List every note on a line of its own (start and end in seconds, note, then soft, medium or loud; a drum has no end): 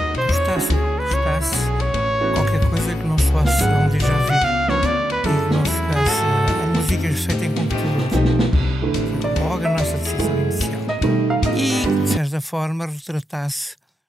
0.00 0.13 D#2 medium
0.00 0.17 G#3 medium
0.00 0.17 D#4 medium
0.00 0.17 F#4 medium
0.00 0.18 B4 medium
0.00 0.14 D#5 loud
0.14 0.28 B1 medium
0.14 0.34 C5 loud
0.14 ride soft
0.29 0.54 E2 medium
0.29 0.59 E3 soft
0.29 0.59 D4 soft
0.29 0.59 G#4 soft
0.29 0.59 C#5 medium
0.29 0.57 C#5 loud
0.29 kick soft
0.29 ride medium
0.55 0.66 D3 medium
0.55 0.69 E3 medium
0.55 0.66 G#3 medium
0.55 0.69 G#3 medium
0.55 0.66 C#4 medium
0.55 0.69 C#4 medium
0.55 0.69 D4 medium
0.55 0.74 E4 soft
0.55 0.66 F#4 loud
0.55 0.69 F#4 medium
0.55 muted upright bass stroke soft
0.69 1.10 D2 medium
0.69 0.99 E3 medium
0.69 1.00 D4 medium
0.69 1.00 G#4 medium
0.69 1.00 C#5 medium
0.69 kick soft
0.69 hi-hat pedal medium
0.69 ride medium
0.99 1.15 B4 medium
1.11 1.51 C#2 medium
1.11 1.41 E3 soft
1.11 1.41 D4 soft
1.11 1.41 G#4 soft
1.11 1.41 C#5 soft
1.11 1.40 C#5 loud
1.11 kick soft
1.11 ride medium
1.41 1.55 E4 medium
1.51 1.93 B1 medium
1.51 1.94 D3 medium
1.51 1.82 E3 medium
1.51 1.94 G#3 medium
1.51 1.94 C#4 medium
1.51 1.82 D4 medium
1.51 1.94 F#4 medium
1.51 1.82 G#4 medium
1.51 1.83 G#4 medium
1.51 1.82 C#5 medium
1.51 kick soft
1.51 hi-hat pedal medium
1.51 ride medium
1.80 2.78 C#5 loud
1.80 ride soft
1.93 2.34 A1 medium
1.93 2.22 A3 soft
1.93 2.23 C#4 medium
1.93 2.23 F#4 medium
1.93 2.24 B4 medium
1.93 kick soft
1.93 ride medium
2.21 2.34 E3 medium
2.21 2.34 A3 medium
2.21 2.34 B3 medium
2.21 2.35 C#4 medium
2.21 2.34 F#4 medium
2.35 2.75 G#1 medium
2.35 2.64 A3 medium
2.35 2.65 C#4 medium
2.35 2.65 F#4 medium
2.35 2.65 B4 medium
2.35 kick soft
2.35 hi-hat pedal medium
2.35 ride medium
2.62 kick medium
2.62 ride soft
2.76 3.17 A1 medium
2.76 3.40 C#3 medium
2.76 3.40 A3 medium
2.76 3.06 A3 medium
2.76 3.40 B3 medium
2.76 3.06 C#4 medium
2.76 3.39 F#4 medium
2.76 3.06 F#4 medium
2.76 3.07 B4 medium
2.76 kick soft
2.76 ride medium
3.17 3.58 C#2 loud
3.17 3.47 A3 medium
3.17 3.47 C#4 medium
3.17 3.47 F#4 medium
3.17 3.48 B4 medium
3.17 kick soft
3.17 hi-hat pedal medium
3.17 ride medium
3.45 3.63 F5 loud
3.45 snare medium
3.58 3.99 G#1 medium
3.58 3.84 F#3 medium
3.58 3.88 G#3 soft
3.58 3.84 G#3 medium
3.58 3.84 B3 medium
3.58 3.88 D4 medium
3.58 3.84 D4 medium
3.58 3.88 F#4 medium
3.58 3.84 G#4 medium
3.58 3.88 B4 medium
3.58 3.88 F#5 medium
3.58 kick soft
3.58 ride medium
3.88 4.03 B4 medium
4.00 4.40 B1 medium
4.00 4.43 D3 medium
4.00 4.42 G#3 medium
4.00 4.30 G#3 medium
4.00 4.42 B3 medium
4.00 4.30 D4 medium
4.00 4.43 F#4 medium
4.00 4.30 F#4 medium
4.00 4.31 B4 medium
4.00 4.31 D5 loud
4.00 kick soft
4.00 hi-hat pedal medium
4.00 ride medium
4.27 4.46 F#5 loud
4.27 ride medium
4.41 4.82 C#2 medium
4.41 4.71 C#3 soft
4.41 4.71 B3 soft
4.41 4.71 D4 medium
4.41 4.71 F5 loud
4.41 kick soft
4.41 ride medium
4.45 4.72 F4 medium
4.68 4.82 F3 medium
4.68 4.82 B3 medium
4.68 4.82 C#4 medium
4.68 4.82 D4 medium
4.68 4.82 B4 medium
4.68 4.87 C#5 loud
4.68 snare medium
4.82 5.23 D2 medium
4.82 5.12 C#3 medium
4.82 5.12 B3 medium
4.82 5.12 D4 medium
4.82 5.13 F4 medium
4.82 5.11 D5 loud
4.82 kick soft
4.82 hi-hat pedal medium
4.82 ride medium
5.10 5.28 B4 medium
5.10 ride medium
5.24 5.64 F#2 medium
5.24 5.87 F#3 medium
5.24 5.53 F#3 medium
5.24 5.87 A3 medium
5.24 5.54 A3 medium
5.24 5.88 C#4 medium
5.24 5.88 E4 medium
5.24 5.54 E4 medium
5.24 5.88 G#4 medium
5.24 5.54 G#4 medium
5.24 5.52 A4 medium
5.24 kick soft
5.24 ride medium
5.51 5.69 C#4 medium
5.51 snare medium
5.65 6.05 E2 medium
5.65 5.95 F#3 medium
5.65 5.95 A3 medium
5.65 5.94 E4 medium
5.65 5.95 E4 medium
5.65 5.95 G#4 medium
5.65 kick soft
5.65 hi-hat pedal medium
5.65 ride medium
5.92 6.11 G#4 loud
5.92 ride medium
6.06 6.46 G#2 medium
6.06 6.69 F#3 loud
6.06 6.36 F#3 medium
6.06 6.36 A3 soft
6.06 6.69 E4 medium
6.06 6.36 E4 medium
6.06 6.69 F#4 loud
6.06 6.37 G#4 medium
6.06 6.69 A4 medium
6.06 6.90 A4 loud
6.06 kick soft
6.06 ride medium
6.47 6.88 E2 medium
6.47 6.77 F#3 medium
6.47 6.77 A3 medium
6.47 6.77 E4 medium
6.47 6.78 G#4 medium
6.47 kick soft
6.47 hi-hat pedal medium
6.47 ride medium
6.74 snare medium
6.74 ride medium
6.88 7.28 F2 medium
6.88 7.18 F3 medium
6.88 7.19 A3 medium
6.88 7.19 D#4 medium
6.88 7.19 G4 medium
6.88 kick soft
6.88 ride medium
7.29 7.70 A2 medium
7.29 7.59 F3 medium
7.29 7.60 A3 medium
7.29 7.60 D#4 medium
7.29 7.60 G4 medium
7.29 kick soft
7.29 hi-hat pedal medium
7.29 ride medium
7.56 snare medium
7.56 ride medium
7.69 8.11 A1 medium
7.69 8.34 F3 medium
7.69 8.01 F3 medium
7.69 8.33 A3 medium
7.69 8.01 A3 medium
7.69 8.34 D#4 medium
7.69 8.34 G4 loud
7.69 kick soft
7.69 ride medium
7.74 8.01 D#4 medium
7.74 8.02 G4 medium
7.84 snare soft
7.98 snare medium
8.12 8.52 B1 loud
8.12 8.41 F3 medium
8.12 8.37 F3 medium
8.12 8.37 A3 medium
8.12 8.42 A3 medium
8.12 8.38 C4 medium
8.12 8.37 D#4 medium
8.12 8.42 D#4 medium
8.12 8.37 G4 medium
8.12 8.42 G4 medium
8.12 snare medium
8.12 hi-hat pedal medium
8.25 snare medium
8.39 snare medium
8.52 8.93 C2 medium
8.52 8.82 C3 soft
8.52 8.82 A3 medium
8.52 8.82 D4 medium
8.52 8.83 E4 medium
8.52 kick medium
8.52 crash medium
8.82 10.15 D3 soft
8.82 10.16 E3 soft
8.82 10.16 A3 soft
8.94 9.35 A1 medium
8.94 9.23 C3 medium
8.94 9.23 A3 medium
8.94 9.23 D4 medium
8.94 9.24 E4 medium
8.94 kick soft
8.94 hi-hat pedal medium
8.94 ride medium
9.22 9.62 D5 medium
9.22 ride soft
9.35 9.76 D2 medium
9.35 9.64 C3 soft
9.35 9.64 A3 soft
9.35 9.65 D4 soft
9.35 9.65 E4 medium
9.35 kick soft
9.35 ride medium
9.65 9.78 E5 medium
9.77 10.17 E2 medium
9.77 10.06 C3 medium
9.77 10.06 A3 medium
9.77 10.06 D4 medium
9.77 10.06 E4 medium
9.77 10.17 D5 medium
9.77 kick soft
9.77 hi-hat pedal medium
9.77 ride medium
10.05 10.57 F#3 medium
10.05 10.58 E4 medium
10.05 10.58 G#4 loud
10.05 ride medium
10.18 10.58 F#2 medium
10.18 10.84 E3 soft
10.18 10.47 F#3 soft
10.18 10.84 G#3 soft
10.18 10.84 A3 medium
10.18 10.48 A3 soft
10.18 10.48 E4 medium
10.18 10.48 G#4 medium
10.18 kick soft
10.18 ride medium
10.60 11.00 A2 medium
10.60 10.89 F#3 medium
10.60 10.89 A3 medium
10.60 10.89 E4 medium
10.60 10.89 G#4 medium
10.60 kick soft
10.60 hi-hat pedal soft
10.60 ride medium
10.87 11.26 D#5 medium
10.87 snare soft
11.01 11.41 B2 medium
11.01 11.30 B2 soft
11.01 11.80 D#3 soft
11.01 11.81 G3 soft
11.01 11.30 A3 medium
11.01 11.81 A3 medium
11.01 11.31 D#4 medium
11.01 11.31 G4 medium
11.01 kick soft
11.01 ride medium
11.30 11.43 F5 medium
11.42 11.82 A2 medium
11.42 11.72 B2 medium
11.42 11.72 A3 medium
11.42 11.72 D#4 medium
11.42 11.82 D#5 medium
11.42 kick soft
11.42 hi-hat pedal medium
11.42 ride medium
11.46 11.73 G4 medium
11.70 12.17 E3 loud
11.70 12.17 B3 medium
11.70 12.17 D4 medium
11.70 12.17 G4 loud
11.70 ride soft
11.83 12.17 G2 medium
11.83 12.17 D3 medium
11.83 12.12 E3 soft
11.83 12.17 G3 soft
11.83 12.13 B3 medium
11.83 12.17 B3 medium
11.83 12.13 D4 medium
11.83 12.13 G4 medium
11.83 kick soft
11.83 ride medium
12.11 snare medium
12.11 ride medium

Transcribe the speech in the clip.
custasse o que custasse, qualquer coisa que não soasse a um déjà vu e que não soasse a, a música feita em computador. Foi logo a nossa decisão inicial. E de certa forma, retratasse